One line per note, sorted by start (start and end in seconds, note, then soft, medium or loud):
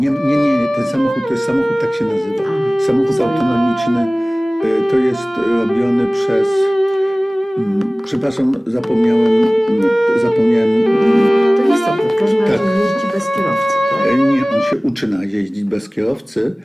0.10 0.93 D5 soft
0.97 1.26 C5 soft
1.26 2.10 A#4 medium
2.10 2.38 A4 soft
2.38 3.20 G4 soft
3.19 4.04 F4 medium
4.04 4.61 E4 soft
4.60 5.16 G4 soft
5.16 5.69 F4 medium
5.69 8.29 G4 medium
8.82 9.76 A4 medium
9.81 10.32 A#4 medium
10.32 10.86 A4 medium
10.86 11.66 A#3 medium
10.86 11.70 G4 medium
11.69 11.99 F4 medium
11.99 12.60 A4 medium
12.59 13.20 C#5 medium
13.21 14.49 C#5 medium
14.51 14.73 D5 soft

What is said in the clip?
nie, nie, nie, nie, ten samochód to jest samochód, tak się nazywa. A, samochód autonomiczny y, to jest y, robiony przez. Mm, Przepraszam, zapomniałem, mm, zapomniałem. mm, To nieistotne. W każdym razie Tak. jeździ bez kierowcy, tak? e, Nie, on się uczy na jeździć bez kierowcy.